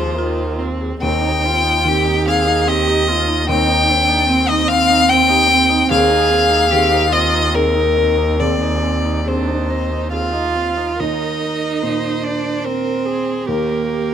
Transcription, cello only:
0.00 0.56 F4 medium
1.03 1.47 D#4 medium
1.45 1.89 F4 medium
1.88 2.29 G4 medium
2.28 2.70 G#4 medium
2.68 3.09 G4 medium
3.08 3.48 F4 medium
3.49 3.90 D#4 medium
3.89 4.29 D4 medium
4.28 5.92 C4 medium
5.90 6.73 G#4 medium
6.71 7.11 G4 medium
7.12 7.57 F4 medium
7.55 8.39 D#4 medium
8.40 9.16 C4 soft
9.26 9.72 D4 medium
9.70 10.13 D#4 soft
10.13 11.01 F4 medium
11.00 12.25 D#4 medium
12.24 12.67 D4 medium
12.65 13.50 C4 medium
13.49 14.14 A#3 medium

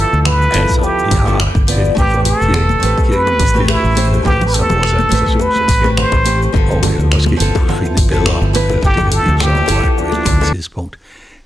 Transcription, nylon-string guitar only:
0.00 0.50 F3 medium
0.00 0.51 B3 medium
0.00 0.51 E4 medium
0.00 0.52 A4 medium
0.52 1.22 F3 medium
0.52 1.23 B3 medium
0.52 1.24 E4 medium
0.57 1.25 A4 loud
1.25 1.37 F3 medium
1.25 1.37 B3 medium
1.25 1.38 E4 medium
1.25 1.38 A4 loud
1.67 1.93 F3 medium
1.67 1.94 B3 medium
1.67 1.94 E4 medium
1.67 1.94 D5 medium
1.95 2.78 A3 medium
1.95 2.79 C4 medium
1.95 2.80 G4 medium
2.00 2.81 B4 medium
2.80 3.51 A3 medium
2.80 3.52 C4 medium
2.80 3.52 G4 medium
2.85 3.53 B4 loud
3.54 3.93 A3 medium
3.54 3.94 C4 medium
3.54 3.94 G4 medium
3.54 3.94 B4 loud
3.95 4.21 A3 medium
3.95 4.22 C4 medium
3.95 4.22 G4 medium
3.95 4.23 C5 loud
4.23 5.07 A3 medium
4.23 5.07 C4 medium
4.23 5.08 G4 medium
4.28 5.09 B4 medium
5.09 5.80 A3 medium
5.09 5.80 C4 medium
5.09 5.81 G4 medium
5.14 5.82 B4 loud
5.83 6.22 A3 medium
5.83 6.23 C4 medium
5.83 6.23 G4 medium
5.83 6.23 B4 medium
6.25 6.50 A3 medium
6.25 6.51 C4 medium
6.25 6.51 G4 medium
6.25 6.52 C5 loud
6.52 7.36 F3 medium
6.52 7.37 B3 medium
6.57 7.38 A4 loud
7.37 8.08 F3 medium
7.37 8.09 B3 medium
7.37 8.09 E4 medium
7.42 8.10 A4 loud
8.11 8.51 F3 medium
8.11 8.51 B3 medium
8.11 8.51 E4 medium
8.11 8.52 A4 loud
8.53 8.79 F3 medium
8.53 8.80 B3 medium
8.53 8.80 E4 medium
8.53 8.80 B4 loud
8.81 9.64 F3 medium
8.81 9.65 B3 medium
8.81 9.66 E4 medium
8.86 9.67 A4 medium
9.66 10.37 F3 medium
9.66 10.37 B3 medium
9.66 10.38 E4 medium
9.71 10.39 A4 loud
10.40 10.52 F3 medium
10.40 10.52 B3 medium
10.40 10.53 E4 medium
10.40 10.53 A4 loud

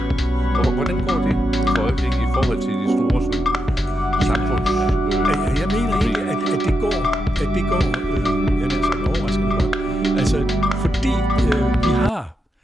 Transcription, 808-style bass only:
0.19 0.63 B1 medium
0.86 1.30 G1 loud
1.31 1.88 A1 loud
1.98 2.42 B1 medium
3.10 3.67 E1 loud
3.77 4.21 F#1 loud
4.22 4.88 A1 medium
4.89 5.46 E1 loud
5.56 6.00 F#1 medium
6.68 7.25 E1 loud
7.36 7.80 F#1 medium
8.03 8.47 D1 medium
8.48 9.04 E1 loud
9.15 9.61 F#1 medium
9.60 10.26 D1 loud
10.27 10.83 G1 loud
10.93 11.37 A1 loud
11.38 12.05 B1 medium
12.06 12.09 G1 loud

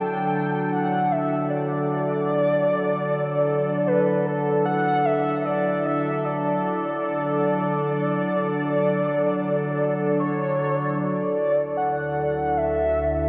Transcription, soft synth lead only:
0.00 0.74 G5 loud
0.72 1.13 F#5 loud
1.11 1.50 E5 medium
1.50 3.89 D5 loud
3.87 4.27 B4 medium
4.26 4.65 A4 medium
4.66 5.06 F#5 loud
5.05 5.47 E5 loud
5.45 5.86 D5 medium
5.85 6.26 E5 medium
6.24 10.19 D5 loud
10.20 11.00 C#5 loud
10.98 11.77 D5 loud
11.77 12.58 F#5 loud
12.57 13.28 E5 loud

